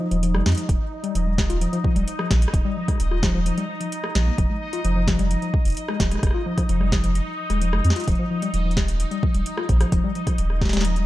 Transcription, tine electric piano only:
0.11 F3
0.23 F3
0.34 G3
0.57 F3
1.04 G3
1.15 F3
1.27 G3
1.50 F4
1.61 F3
1.73 F3
1.84 F3
1.96 G3
2.19 F3
2.65 G3
2.77 F3
2.88 G3
3.11 F4
3.23 F3
3.34 F3
3.46 F3
3.57 G3
3.81 F3
4.15 F3
4.27 A#3
4.38 F3
4.50 G#3
4.73 F4
4.85 F3
4.96 F3
5.08 F3
5.19 G3
5.31 F3
5.42 F3
5.88 G#3
6.00 F3
6.11 G#3
6.34 F4
6.46 F3
6.58 F3
6.69 F3
6.81 G3
6.92 F3
7.04 F3
7.50 G#3
7.61 F3
7.73 G#3
7.96 F4
8.08 F3
8.19 F3
8.31 F3
8.42 G3
8.54 F3
8.65 F3
9.11 G3
9.23 F3
9.35 G3
9.58 F4
9.69 F3
9.81 F3
9.92 F3
10.04 G3
10.15 F3
10.27 F3
10.73 G3
10.85 F3
10.96 G3

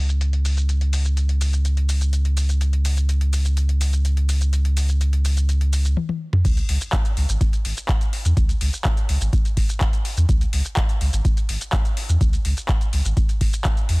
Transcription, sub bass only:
Already playing: C#2
6.45 C#2
6.69 C#2
7.17 C#2
7.29 G#1
7.65 G#1
8.25 E2
8.37 C#2
8.61 C#2
9.09 C#2
9.21 G#1
9.57 G#1
10.17 E2
10.29 C#2
10.53 C#2
11.01 C#2
11.13 G#1
11.49 G#1
12.09 E2
12.21 C#2
12.45 C#2
12.93 C#2
13.05 G#1
13.41 G#1
13.89 E2

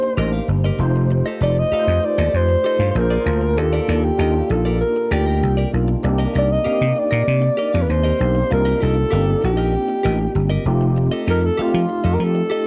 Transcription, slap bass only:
0.17 A1
0.48 G1
0.79 F1
1.41 F1
1.72 muted slap bass stroke
1.87 F2
2.18 D#2
2.34 F2
2.79 G2
2.95 A#1
3.26 D2
3.57 D#2
3.88 D#2
4.19 D#2
4.50 A#1
5.11 D2
5.43 C2
5.74 B1
6.04 C2
6.35 C2
6.66 muted slap bass stroke
6.81 C3
7.12 A#2
7.27 C3
7.74 F2
7.89 D#2
8.20 B1
8.51 C2
8.82 C2
9.12 G1
9.44 A#1
10.05 A1
10.35 G1
10.65 F1
11.27 F2
11.59 muted slap bass stroke
11.74 F3
12.04 F2
12.20 F3

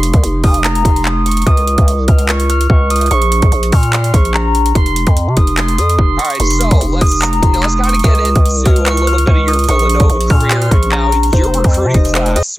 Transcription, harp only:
Already playing: C6 D#6
0.44 D#6
0.64 A#5
0.85 C6
1.06 D#6
1.26 C#6
1.47 D#6
2.08 F6
2.29 C#6
2.49 F6
2.70 C#6
2.90 D#6
3.11 C#6
3.73 F6
3.93 C6
4.14 C#6
4.34 A#5
4.76 C6
5.37 D#6
5.58 C6
5.78 D#6
5.99 C6
6.19 C#6
6.40 C6
7.01 D#6
7.22 A#5
7.43 C6
7.63 D#6
7.83 C#6
8.04 D#6
8.66 F6
8.86 C#6
9.07 F6
9.28 C#6
9.48 D#6
9.69 C#6
10.30 F6
10.51 C6
10.71 C#6
10.92 A#5
11.33 C5
11.94 D#5
12.15 C5
12.36 D#5

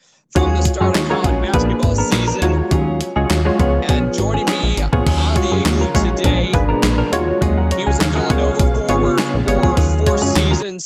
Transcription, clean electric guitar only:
0.35 F#3 C#4 F4 G#4
0.65 muted clean electric guitar stroke
0.81 F#3 C#4 F4 G#4
0.95 muted clean electric guitar stroke
1.10 F#3 C#4 F4 A#4
1.24 F#3 C#4 F4 G#4
1.40 muted clean electric guitar stroke
1.53 F3 B3 D4 G#4
1.69 muted clean electric guitar stroke
1.83 muted clean electric guitar stroke
1.98 F3 B3 D4 A#4
2.12 muted clean electric guitar stroke
2.28 F3 B3 D4 A#4
2.41 muted clean electric guitar stroke
2.57 muted clean electric guitar stroke
2.71 F#3 C#4 F4 G#4
3.00 muted clean electric guitar stroke
3.16 F#3 C#4 F4 G#4
3.30 muted clean electric guitar stroke
3.45 F#3 C#4 F4 G#4
3.59 F3 B3 C#4 G#4
3.75 muted clean electric guitar stroke
3.89 F3 B3 C#4 G#4
4.05 muted clean electric guitar stroke
4.18 muted clean electric guitar stroke
4.34 F3 B3 C#4 G#4
4.48 F3 B3 C#4 G#4
4.63 muted clean electric guitar stroke
4.77 muted clean electric guitar stroke
4.93 F3 B3 C#4 G#4
5.07 F#3 C#4 F4 G#4
5.52 F#3 C#4 F4 G#4
5.81 F#3 C#4 F4 A#4
5.94 F#3 C#4 F4 G#4
6.10 muted clean electric guitar stroke
6.24 F3 B3 D4 G#4
6.40 muted clean electric guitar stroke
6.53 muted clean electric guitar stroke
6.69 F3 B3 D4 A#4
6.83 muted clean electric guitar stroke
6.98 F3 B3 D4 A#4
7.12 muted clean electric guitar stroke
7.27 muted clean electric guitar stroke
7.41 F#3 C#4 F4 G#4
7.71 muted clean electric guitar stroke
7.86 F#3 C#4 F4 G#4
8.15 F#3 C#4 F4 G#4
8.29 G#3 B3 F4 G#4
8.45 muted clean electric guitar stroke
8.59 muted clean electric guitar stroke
8.74 muted clean electric guitar stroke
9.04 muted clean electric guitar stroke
9.18 G#3 B3 F4 G#4
9.33 muted clean electric guitar stroke
9.47 muted clean electric guitar stroke
9.63 G#3 B3 F4 G#4
9.77 F#3 C#4 F4 G#4
10.06 muted clean electric guitar stroke
10.22 F#3 C#4 F4 G#4
10.36 muted clean electric guitar stroke
10.51 F#3 C#4 F4 A#4

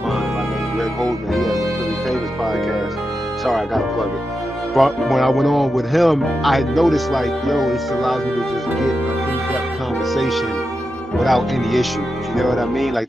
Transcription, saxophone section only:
0.09 D#4 E4 G#4
1.32 D#4 G#4 C5
2.14 D#4 A#4
2.96 C4 D#4 G#4
3.78 A#3 D4 F4
6.25 A#3 D4 F4
6.66 A#3 D4 G4
7.48 A#4
7.88 A#3 D4 G4
8.69 A#3 C4 G4
9.93 G4 A#4
11.15 G#3 C4 F4
11.57 C4 D#4 G4
12.38 G#3 C4 F4

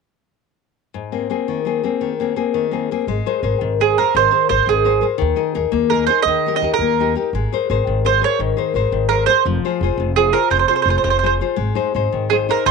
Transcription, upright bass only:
3.07 G#1
3.43 G#1
3.62 G#1
4.15 G#1
4.50 G#1
4.67 G#1
5.21 D#2
5.56 D#2
5.73 D#2
6.25 D#2
6.61 D#2
6.79 D#2
7.33 G#1
7.70 G#1
7.87 G#1
8.39 G#1
8.74 G#1
8.92 G#1
9.45 F1
9.81 F1
9.97 F1
10.51 F1
10.85 F1
11.04 F1
11.58 G#1
11.95 G#1
12.14 G#1
12.66 G#1

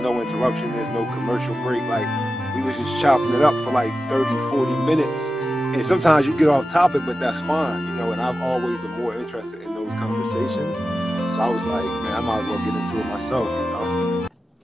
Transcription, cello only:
Already playing: D3
0.24 E3
0.65 D3
0.88 B2
1.09 C3
1.51 B2
1.94 A2
2.38 G2
2.81 D3
3.24 A#2
3.67 A2
4.10 A#2
4.53 C3
4.97 D3
5.41 C3
5.85 A#2
6.30 F2
9.87 A2
10.31 G2
10.75 F2
11.63 D2
12.06 E2
12.51 F2
12.94 D2
13.38 E2
13.80 F2
14.23 G2

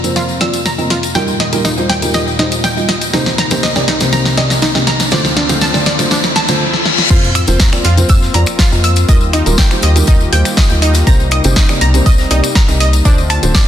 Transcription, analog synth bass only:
7.10 F2
7.48 F1
7.85 F2
8.10 F2
8.34 F2
8.72 F2
9.09 D#2
9.46 D#1
9.83 D#2
10.08 D#2
10.32 D#2
10.70 D#2
11.07 C2
11.45 G1
11.81 C2
12.06 C2
12.31 C2
12.68 C2
13.05 D2
13.43 D1

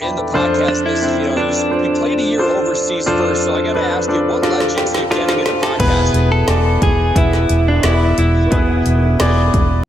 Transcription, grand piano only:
Already playing: D4 E4 G4 B4 D5 E5 G5 A5
0.00 B5
0.18 A4 D5
0.34 F2 F3 D4 F4 A4 C5
1.02 C4 D4 A4 C5
1.36 D4 F4 A4 B4
1.70 D4 F4 A4 C5
2.38 D4 F4 A4 C5
3.06 F2 F3 D4 F4 A4 C5
3.74 D4 F4 A4 B4
4.08 D4 F4 A4 C5 D5
4.42 D4 F4 A4 D5 F5
4.77 G5
5.10 D4 F4 A4 C5 A5
5.45 C6
5.79 B2 B3 E4 G#4 B4
6.47 B3 E4 D5 G#5
7.15 B3 E4 G#4 B4
7.83 B3 E4 G#4 D5
8.51 B2 B3 E4 G#4 B4
9.19 B3 E4 G#4 D5

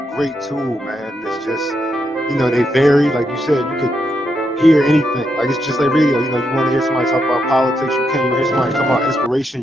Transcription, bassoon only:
0.34 G2
1.25 G2
1.48 B2
1.70 A2
1.92 G2
2.15 C3
2.37 B2
2.59 A2
2.82 G2
3.04 F2
3.27 D2
3.49 E2
3.71 F2
3.93 G2
4.25 F2
4.36 A2
4.58 C3
4.81 B2
5.24 B2
5.69 B2
6.12 B2
6.56 C3
7.00 C3
7.44 C3
7.87 C3
8.31 A2

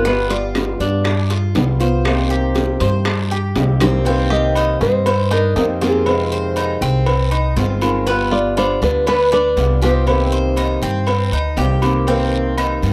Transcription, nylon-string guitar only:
0.07 B4
0.30 D5
4.32 D#5
4.82 C5
5.33 A#4
5.58 A#4
5.83 G#4
8.32 D5
8.58 C5
8.83 B4
9.08 B4
9.33 B4
9.84 C5

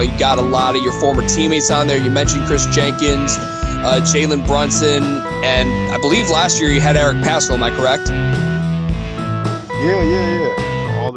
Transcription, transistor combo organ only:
0.31 C#4
0.59 C#4
0.88 A4
1.98 F#4
2.26 E4
4.75 E4
5.00 E4
5.25 B4
6.36 A4
6.66 F#4
9.18 E4
9.44 E4
9.70 B4
10.88 A4

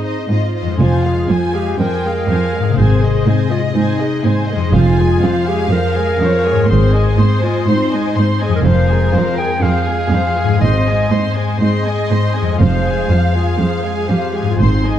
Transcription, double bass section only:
0.80 F1
2.79 G#1
4.74 F1
6.69 G#1
8.65 F1
10.61 G#1
12.61 F1
14.59 G#1

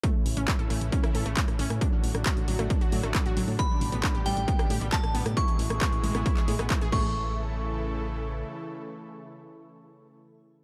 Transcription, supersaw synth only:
0.04 A2 C#3 E3 C#4 E4
1.81 D3 F#3 D4 F#4
3.59 B2 G3 G4
5.37 E3 G#3 E4 G#4
6.92 C#3 E3 A3 E4 A4

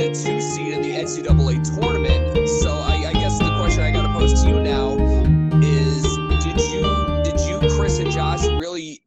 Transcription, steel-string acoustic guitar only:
Already playing: D3 F4 G#4
0.00 A#3
0.24 F4
0.50 G#4
0.77 F4
1.03 G#4
1.28 D#3 G4
1.55 D4
1.82 G4
2.09 A#3
2.35 D4
2.61 G4
2.88 D4
3.14 G#2
3.40 G#2 G#4
3.67 D#4
3.93 G#4
4.19 C4
4.46 D#4
4.72 G#4
4.98 D#4
5.25 D#3
5.51 D#3 G4
5.77 D4
6.02 G4
6.29 A#3
6.56 D4
6.82 G4
7.08 D4
7.35 G4
7.61 D3 G#4
7.87 F4
8.13 G#4
8.39 A#3

